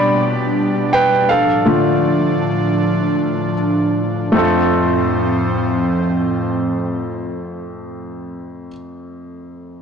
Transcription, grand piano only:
0.00 1.25 B2 soft
0.00 1.25 B3 soft
0.00 1.25 D4 soft
0.00 1.31 F4 medium
0.00 1.31 G4 medium
0.00 1.31 D5 medium
0.00 0.96 B5 medium
0.93 1.02 B4 medium
0.93 1.01 G5 medium
1.29 3.52 A4 soft
1.29 3.51 F5 medium
1.65 4.31 D3 soft
1.65 4.30 A3 soft
1.65 4.32 F4 soft
4.32 8.69 F2 medium
4.32 8.66 A3 medium
4.32 8.68 C4 medium
4.36 8.70 F4 medium
4.36 8.72 A4 medium

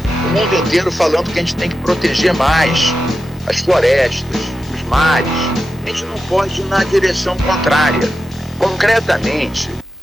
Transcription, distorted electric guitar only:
0.06 0.30 E2 medium
0.06 0.30 B2 loud
0.06 0.31 E3 medium
0.35 0.60 E2 medium
0.35 0.60 B2 medium
0.35 0.61 E3 medium
2.49 2.73 E2 medium
2.49 2.74 B2 medium
2.49 2.74 E3 loud
2.81 3.04 E2 medium
2.81 3.05 B2 loud
2.81 3.05 E3 loud
4.96 5.19 E2 medium
4.96 5.19 B2 medium
4.96 5.20 E3 medium
5.25 5.49 E2 medium
5.25 5.49 B2 loud
5.25 5.49 E3 loud
7.39 7.64 E2 medium
7.39 7.64 B2 medium
7.39 7.64 E3 medium
7.70 7.94 E2 medium
7.70 7.95 B2 medium
7.70 7.96 E3 medium

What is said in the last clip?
o mundo inteiro falando que a gente tem que proteger mais as florestas, os mares. A gente não pode ir na direção contrária. Concretamente,